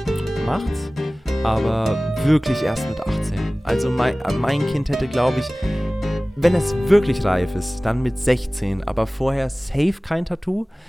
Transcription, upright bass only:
X:1
M:4/4
L:1/8
Q:"Swing" 1/4=194
K:Cdor
V:1 name="Upright bass" clef=bass
G,,,4 D,,4 | C,,4 A,,,4 | D,,4 _A,,,4 | C,,4 A,,,4 |
D,,4 _A,,,4 | G,,,8- | G,,,8 |]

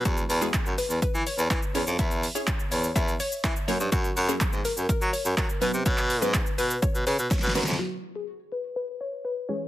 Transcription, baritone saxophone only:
X:1
M:4/4
L:1/16
Q:1/4=124
K:E
V:1 name="Baritone saxophone" clef=bass
E,,2 E,,2 z F,, z E,, E, E, z E,, E, z E,, =F,, | E,,3 z3 E,,2 E,,2 z2 E, z F,, =G,, | F,,2 F,,2 z G,, z F,, F, F, z F,, F, z B,, =C, | B,,3 G,,2 z B,,2 z B,, C, B,, z B,, F,, =F,, |
z16 |]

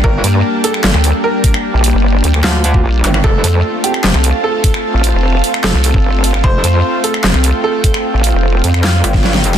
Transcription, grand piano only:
X:1
M:4/4
L:1/8
Q:1/4=150
K:Fmix
V:1 name="Grand piano"
B3 A3 B2- | B z3 F4 | A3 G3 A2- | A z3 A4 |
c3 A3 A2- | A z3 F4 |]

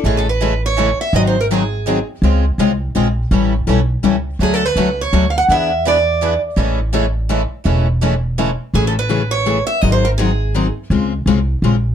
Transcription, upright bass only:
X:1
M:3/4
L:1/8
Q:"Swing" 1/4=166
K:A
V:1 name="Upright bass" clef=bass
A,,,6 | G,,,6 | C,,2 ^B,,,2 _B,,,2 | A,,,2 B,,,2 C,,2 |
D,,2 C,,2 D,,2 | E,,6 | A,,,6 | E,,,6 |
A,,,6 | G,,,6 | C,,2 ^B,,,2 _B,,,2 |]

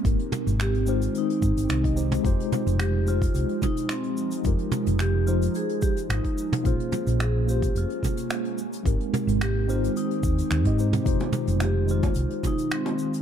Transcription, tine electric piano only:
X:1
M:4/4
L:1/16
Q:"Swing 16ths" 1/4=109
K:Fm
V:1 name="Tine electric piano"
[A,CEGB]6 [A,CEGc] z6 [A,CEGe] [A,CEGc]2 | [A,EFGc]6 [A,EFGc]8- [A,EFGc]2 | [A,EFGB]6 [A,EFGc] z8 z | [B,DFAc]6 [B,DFAc]8 z2 |
[A,CEGB]6 [A,CEGc] z6 [A,CEGe] [A,CEGc]2 | [A,EFGc]6 [A,EFGc]8- [A,EFGc]2 |]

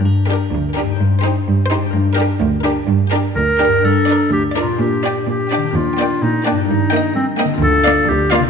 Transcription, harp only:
X:1
M:2/4
L:1/8
Q:1/4=127
K:Gm
V:1 name="Harp"
[G,,DGB]4 | [G,,EGc]4 | [G,,DGB]4- | [G,,DGB]4 |
[G,,DGB]4 | [B,,DGB]4 | [E,DGB]4 | [G,,EGB]4 |
[D,DFB]4 |]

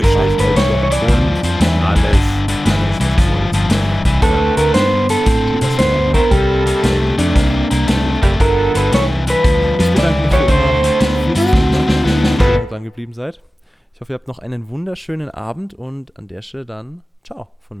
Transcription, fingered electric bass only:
X:1
M:4/4
L:1/8
Q:"Swing" 1/4=115
K:Gmix
V:1 name="Fingered electric bass" clef=bass
G,,, G,,, C,,2 D,, F,, E,,2 | G,,,2 G,,, C,, G,,, G,,, G,,, C,, | D,, D,, G,,2 A,, C, D,,2 | C,,2 C,, F,, C,, C,, C,, ^F,,, |
G,,, G,,, C,,2 D,, F,, ^C,,2 | D,,2 D,, G,, D,, D,, D,, G,,, | z8 |]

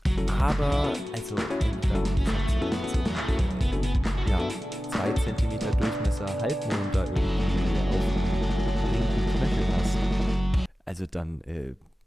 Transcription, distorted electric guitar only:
X:1
M:4/4
L:1/16
Q:"Swing 16ths" 1/4=135
K:F#m
V:1 name="Distorted electric guitar"
F, z F, z2 C E B, z6 E z | F, z2 C A,3 B,4 F, A,2 F, z | B, z B, z2 F A E z6 A z | z16 |
F,16- | F,12- F,3 z |]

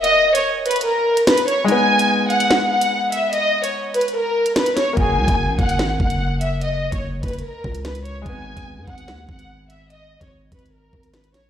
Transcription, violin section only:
X:1
M:4/4
L:1/16
Q:1/4=146
K:G#m
V:1 name="Violin section"
d3 c z2 B2 A4 B2 c2 | g6 f4 f4 e2 | d3 c z2 B2 A4 B2 c2 | g6 f4 f4 e2 |
d3 c z2 B2 A4 B2 c2 | g6 f4 f4 e2 | d3 c z2 B2 A4 B2 c2 |]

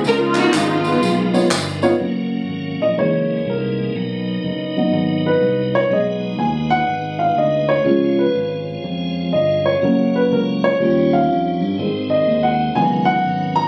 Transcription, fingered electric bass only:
X:1
M:4/4
L:1/8
Q:"Swing" 1/4=123
K:F#
V:1 name="Fingered electric bass" clef=bass
C,,2 G,,,2 B,,,2 =G,,,2 | F,,,2 G,,, A,,, F,,,2 ^B,,,2 | B,,,2 F,,,2 G,,,2 ^B,,,2 | B,,,2 D,,2 G,,,2 =D,,2 |
C,,2 G,,,2 E,,2 =G,,,2 | F,,,2 C,,2 D,,2 E,, =G,, | G,,,2 D,,2 C,,2 G,,,2 |]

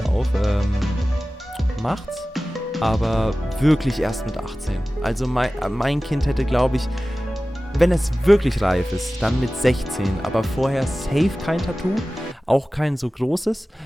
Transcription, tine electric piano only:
X:1
M:4/4
L:1/8
Q:"Swing 16ths" 1/4=156
K:Emix
V:1 name="Tine electric piano"
z8 | z8 | [G,B,DF]8- | [G,B,DF]8 |
[B,CEg]8- | [B,CEg]8 | [B,DFG]3 [B,DFG]4- [B,DFG] | [B,DFG]3 [B,DFG]4- [B,DFG] |]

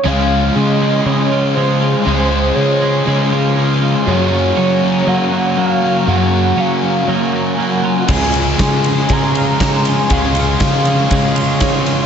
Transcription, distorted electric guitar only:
X:1
M:4/4
L:1/8
Q:1/4=119
K:Db
V:1 name="Distorted electric guitar" clef=bass
[D,A,D] [A,D] [D,A,D] [A,D] [D,A,D] [A,D] [D,A,D] [A,D] | [D,A,D] [A,D] [D,A,D] [A,D] [D,A,D] [A,D] [D,A,D] [A,D] | [G,,D,G,] [D,G,] [G,,D,G,] [D,G,] [G,,D,G,] [D,G,] [G,,D,G,] [D,G,] | [G,,D,G,] [D,G,] [G,,D,G,] [D,G,] [G,,D,G,] [D,G,] [G,,D,G,] [D,G,] |
[D,A,D] [A,D] [D,A,D] [A,D] [D,A,D] [A,D] [D,A,D] [A,D] | [D,A,D] [A,D] [D,A,D] [A,D] [D,A,D] [A,D] [D,A,D] [A,D] |]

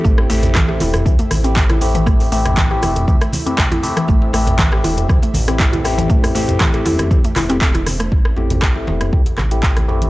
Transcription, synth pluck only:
X:1
M:4/4
L:1/16
Q:"Swing 16ths" 1/4=119
K:Am
V:1 name="Synth pluck"
A, z A, z E, G E z E, A, z C z E z E, | A, z A, z E, G E z E, A, z C z E z E, | A, z A, z E, G E z E, A, z C z E z E, | A, z A, z E, G E z E, A, E C z E z A, |
z16 |]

